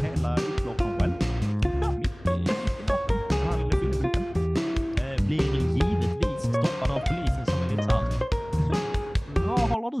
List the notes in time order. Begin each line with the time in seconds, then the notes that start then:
Already playing: G#4
0.16 D#2, closed hi-hat
0.37 G4, snare, closed hi-hat
0.58 kick, closed hi-hat
0.79 F4, kick, closed hi-hat
1.00 F2, kick, closed hi-hat
1.21 A#1, snare, closed hi-hat
1.41 G#2, snare, closed hi-hat
1.62 C#2 F4, kick, closed hi-hat
1.73 C#2
1.84 closed hi-hat
2.04 kick, closed hi-hat
2.25 F2 C#5, closed hi-hat
2.46 C5, snare, closed hi-hat
2.67 kick, snare, closed hi-hat
2.88 C#5, kick, closed hi-hat
3.09 G#1 A#4, kick, closed hi-hat
3.30 C#2 G#4, snare, closed hi-hat
3.50 B1, closed hi-hat
3.72 C2 G4, kick, closed hi-hat
3.83 C2
3.93 closed hi-hat
4.04 F4
4.14 kick, closed hi-hat
4.35 E2 G4, closed hi-hat
4.55 E4, snare, closed hi-hat
4.76 kick, closed hi-hat
4.97 kick, closed hi-hat
5.18 G2, kick, closed hi-hat
5.39 C2 G4, snare, closed hi-hat
5.60 E2, closed hi-hat
5.80 F2 G#4, kick, closed hi-hat
5.91 F2
6.02 snare, closed hi-hat
6.23 C5, kick, closed hi-hat
6.43 A#2, closed hi-hat
6.54 C#5
6.64 C5, snare, closed hi-hat
6.85 kick, snare, closed hi-hat
6.96 D#5
7.06 F5, kick, closed hi-hat
7.27 C2, kick, closed hi-hat
7.48 F2 C5, snare, closed hi-hat
7.69 G#2, closed hi-hat
7.79 D#5
7.89 A#1 C#5, kick, closed hi-hat
8.01 A#1
8.11 snare, closed hi-hat
8.21 C5
8.32 A#4, kick, closed hi-hat
8.53 D#2, closed hi-hat
8.72 G#4, snare, closed hi-hat
8.95 kick, closed hi-hat
9.15 kick, closed hi-hat
9.36 F2 G4, kick, closed hi-hat
9.57 A#1, snare, closed hi-hat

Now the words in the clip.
hela upploppen själv. Mitt i, mitt i natten, den här lilla fyllebulten. Eh, blir givetvis stoppad av polisen som är lite så här. Vad håller